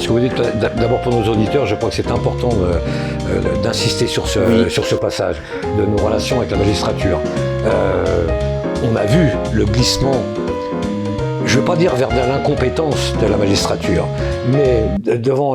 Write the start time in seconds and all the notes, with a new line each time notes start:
0.07 D#2 G4 D5, kick, ride
0.30 F3 G3 A#3 C4, ride
0.43 D#5, hi-hat pedal, ride
0.64 D2, ride
0.77 A#1 C5 F5, kick, ride
1.11 G5, hi-hat pedal, ride
1.34 F3 G#3 C4 D4, ride
1.46 D2 C5 F5, kick, ride
1.81 D5, hi-hat pedal, ride
1.93 F2
2.03 D2 F3 G#3 B3 D#4 F4 B4, ride
2.16 C#2, kick, ride
2.38 ride
2.50 F3 G#3 B3 F4, hi-hat pedal, ride
2.73 A#4 D5, kick, ride
2.84 C2 D#3 G3 A#3 D4
3.20 hi-hat pedal, ride
3.42 C5, ride
3.55 G1, kick, ride
3.69 A4
3.79 D#4 A#4
3.89 hi-hat pedal, ride
4.11 muted upright bass stroke, ride
4.24 A#4 C#5, kick, crash
4.47 A#4
4.72 A#4
4.82 E4 C5
5.51 C#4 A#4
5.62 F2 C4 G#4, kick, ride
5.97 E2 G3 G#3 C4 D#4 C5, kick, hi-hat pedal, ride
6.08 D#2
6.19 C2, ride
6.30 D#2 G#4 D#5, kick, ride
6.54 F3 G#3 C4 F4 G#4 F5, kick, crash
6.66 F2, hi-hat pedal
6.78 D#2
6.89 C2, ride
7.01 D#2 F#4 D#5, kick, ride
7.24 F#3 A#3 C#4 F4, snare
7.36 C2 F4 C#5, kick, hi-hat pedal, ride
7.59 ride
7.70 D2 D4 B4, kick, ride
7.82 C2
7.92 A1 C4 A4
8.05 B1 A4 E5, kick, snare, hi-hat pedal, ride
8.28 G#4 D#5, kick, ride
8.40 C#2, kick, ride
8.64 F3 G#3 C4 D#4 F4 C#5
8.75 D#2, kick, hi-hat pedal, ride
8.97 G4 D#5, ride
9.10 C#2 G#4 D#5, kick, ride
9.32 F3 G#3 C4 F4, kick
9.44 C2, kick, hi-hat pedal, ride
9.67 F4 C#5, ride
9.79 G2 D4 B4, kick, ride
10.01 F3 G#3 B3 D4, ride
10.13 G#2 F4 D5, kick, hi-hat pedal, ride
10.35 F3 G#3 B3 F4, muted upright bass stroke, ride
10.47 F2 D4 B4, kick, ride
10.72 F3 G#3 B3 F4
10.82 G#2, kick, hi-hat pedal, ride
11.05 D4 B4, ride
11.18 C3 D#4 A#4, kick, ride
11.40 G3 A#3 C4 D#4
11.52 A#2 D#4 C5, kick, hi-hat pedal, ride
11.75 ride
11.87 G2 G4 D#5, kick, ride
12.10 G#4 F5, kick, crash
12.22 F2, hi-hat pedal
12.33 D#2
12.44 C2, ride
12.51 C#5
12.57 D#2 F#4 D#5, kick, ride
12.91 C2 F4 C#5, kick, hi-hat pedal, ride
13.14 F#3 B3 C4 E4, ride
13.26 D2 D4 B4, kick, ride
13.48 C4 A4
13.61 E2 A4 E5, kick, hi-hat pedal, ride
13.83 G#4 D#5, snare, ride
13.95 C#2, kick, ride
14.18 F4 C#5, kick, crash
14.30 F2, hi-hat pedal
14.53 G4 D#5, ride
14.65 C#2, kick, ride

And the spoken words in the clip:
ce que vous dites. D'abord pour nos auditeurs, je crois que c'est important euh, d'insister sur ce, sur ce passage de nos relations avec la magistrature. Euh, on a vu le glissement, je ne veux pas dire vers de l'incompétence de la magistrature, mais devant